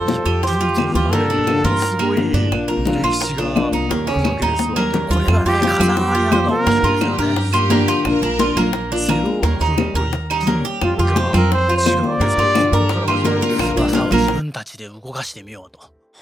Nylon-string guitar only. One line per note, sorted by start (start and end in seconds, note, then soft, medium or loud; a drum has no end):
0.07 0.25 F3 medium
0.07 0.25 G3 medium
0.07 0.24 C4 medium
0.07 0.23 F4 medium
0.24 0.42 G3 soft
0.24 0.42 C4 soft
0.24 0.42 F4 soft
0.42 muted nylon-string guitar stroke medium
0.60 0.77 G3 soft
0.60 0.77 C4 soft
0.60 0.77 F4 soft
0.77 1.11 F3 medium
0.77 1.12 G3 medium
0.77 1.12 C4 medium
0.77 1.12 F4 medium
1.11 1.29 D3 medium
1.11 1.29 F3 medium
1.11 1.29 A#3 medium
1.11 1.29 D4 medium
1.11 1.29 G4 medium
1.30 1.47 A#3 soft
1.30 1.47 D4 soft
1.30 1.47 G4 soft
1.48 1.64 D3 medium
1.48 1.64 F3 medium
1.48 1.65 A#3 medium
1.48 1.65 D4 medium
1.48 1.64 G4 medium
1.65 1.81 A#3 soft
1.65 1.81 D4 soft
1.65 1.82 G4 soft
1.82 muted nylon-string guitar stroke medium
1.99 2.16 A#3 soft
1.99 2.16 D4 soft
1.99 2.16 G4 soft
2.16 2.51 D3 medium
2.16 2.50 F3 medium
2.16 2.51 A#3 medium
2.16 2.51 D4 medium
2.16 2.52 G4 medium
2.51 2.68 F3 medium
2.51 2.69 A#3 medium
2.51 2.69 D4 medium
2.51 2.68 F4 medium
2.69 2.86 A#3 soft
2.69 2.86 D4 soft
2.69 2.86 F4 medium
2.86 3.03 F3 medium
2.86 3.03 A#3 medium
2.86 3.03 D4 medium
2.86 3.03 F4 medium
3.04 3.20 A#3 soft
3.04 3.20 D4 soft
3.04 3.20 F4 soft
3.21 muted nylon-string guitar stroke medium
3.38 3.54 A#3 soft
3.38 3.54 D4 soft
3.38 3.55 F4 soft
3.55 3.89 F3 medium
3.55 3.89 A#3 medium
3.55 3.90 D4 medium
3.55 3.90 F4 medium
3.89 4.06 D#3 medium
3.89 4.07 G3 medium
3.89 4.07 C#4 medium
3.89 4.06 G4 medium
4.07 4.24 G3 soft
4.07 4.25 C#4 soft
4.07 4.24 G4 soft
4.25 4.42 D#3 medium
4.25 4.42 G3 medium
4.25 4.41 C#4 medium
4.25 4.41 G4 medium
4.42 4.58 G3 soft
4.42 4.58 C#4 soft
4.42 4.59 G4 medium
4.59 muted nylon-string guitar stroke medium
4.76 4.93 G3 soft
4.76 4.93 C#4 soft
4.76 4.93 G4 soft
4.94 5.28 D#3 medium
4.94 5.28 G3 medium
4.94 5.28 C#4 medium
4.94 5.29 G4 medium
5.29 5.45 F3 medium
5.29 5.46 G3 medium
5.29 5.45 C4 medium
5.29 5.44 F4 medium
5.45 5.62 G3 soft
5.45 5.63 C4 soft
5.45 5.62 F4 soft
5.63 5.79 F3 medium
5.63 5.80 G3 medium
5.63 5.80 C4 medium
5.63 5.79 F4 medium
5.80 5.98 G3 soft
5.80 5.97 C4 soft
5.80 5.97 F4 medium
5.98 muted nylon-string guitar stroke medium
6.15 6.32 G3 soft
6.15 6.32 C4 soft
6.15 6.32 F4 soft
6.32 6.66 F3 medium
6.32 6.67 G3 medium
6.32 6.67 C4 medium
6.32 6.67 F4 medium
6.67 6.84 D3 medium
6.67 6.84 F3 medium
6.67 6.84 A#3 medium
6.67 6.84 D4 medium
6.67 6.83 G4 medium
6.84 7.01 A#3 soft
6.84 7.01 D4 soft
6.84 7.01 G4 medium
7.01 7.18 D3 medium
7.01 7.18 F3 medium
7.01 7.18 A#3 medium
7.01 7.19 D4 medium
7.01 7.18 G4 medium
7.19 7.35 A#3 soft
7.19 7.35 D4 medium
7.19 7.35 G4 medium
7.35 muted nylon-string guitar stroke medium
7.52 7.69 A#3 soft
7.52 7.69 D4 soft
7.52 7.69 G4 soft
7.70 8.04 D3 medium
7.70 8.03 F3 medium
7.70 8.04 A#3 medium
7.70 8.04 D4 medium
7.70 8.05 G4 medium
8.04 8.21 F3 medium
8.04 8.22 A#3 medium
8.04 8.22 D4 medium
8.04 8.21 F4 medium
8.22 8.38 A#3 soft
8.22 8.39 D4 soft
8.22 8.39 F4 soft
8.39 8.56 F3 medium
8.39 8.56 A#3 medium
8.39 8.56 D4 medium
8.39 8.56 F4 medium
8.57 8.73 A#3 soft
8.57 8.74 D4 soft
8.57 8.74 F4 soft
8.74 muted nylon-string guitar stroke medium
8.92 9.09 A#3 soft
8.92 9.09 D4 soft
8.92 9.09 F4 medium
9.10 9.43 F3 medium
9.10 9.44 A#3 medium
9.10 9.44 D4 medium
9.10 9.44 F4 medium
9.44 9.60 D#3 medium
9.44 9.61 G3 medium
9.44 9.61 C#4 medium
9.44 9.61 G4 medium
9.62 9.78 G3 soft
9.62 9.78 C#4 soft
9.62 9.78 G4 medium
9.78 9.95 D#3 medium
9.78 9.95 G3 medium
9.78 9.95 C#4 medium
9.78 9.95 G4 medium
9.96 10.13 G3 soft
9.96 10.13 C#4 soft
9.96 10.12 G4 medium
10.13 muted nylon-string guitar stroke medium
10.30 10.46 G3 soft
10.30 10.47 C#4 soft
10.30 10.47 G4 soft
10.47 10.81 D#3 medium
10.47 10.81 G3 medium
10.47 10.82 C#4 medium
10.47 10.82 G4 medium
10.82 10.98 F3 medium
10.82 10.99 G3 medium
10.82 10.99 C4 medium
10.82 10.98 F4 medium
10.99 11.16 G3 soft
10.99 11.16 C4 soft
10.99 11.16 F4 soft
11.16 11.33 F3 medium
11.16 11.33 G3 medium
11.16 11.33 C4 medium
11.16 11.32 F4 medium
11.34 11.51 G3 soft
11.34 11.51 C4 soft
11.34 11.50 F4 soft
11.51 muted nylon-string guitar stroke medium
11.68 11.84 G3 soft
11.68 11.85 C4 soft
11.68 11.85 F4 medium
11.85 12.18 F3 medium
11.85 12.20 G3 medium
11.85 12.20 C4 medium
11.85 12.20 F4 medium
12.19 12.37 D3 medium
12.19 12.37 F3 medium
12.19 12.37 A#3 medium
12.19 12.37 D4 medium
12.19 12.36 G4 medium
12.37 12.54 A#3 soft
12.37 12.54 D4 soft
12.37 12.54 G4 medium
12.54 12.71 D3 medium
12.54 12.71 F3 medium
12.54 12.72 A#3 medium
12.54 12.71 D4 medium
12.54 12.70 G4 medium
12.71 12.88 A#3 soft
12.71 12.89 D4 soft
12.71 12.88 G4 medium
13.07 13.24 A#3 soft
13.07 13.24 D4 soft
13.07 13.24 G4 soft
13.24 13.58 D3 medium
13.24 13.57 F3 medium
13.24 13.59 A#3 medium
13.24 13.59 D4 medium
13.24 13.59 G4 medium
13.59 13.76 F3 medium
13.59 13.76 A#3 medium
13.59 13.75 D4 medium
13.59 13.74 F4 medium
13.75 13.93 A#3 soft
13.75 13.93 D4 soft
13.75 13.93 F4 medium
13.93 14.10 F3 medium
13.93 14.11 A#3 medium
13.93 14.10 D4 medium
13.93 14.09 F4 medium
14.10 14.28 A#3 soft
14.10 14.28 D4 soft
14.10 14.28 F4 medium
14.29 muted nylon-string guitar stroke medium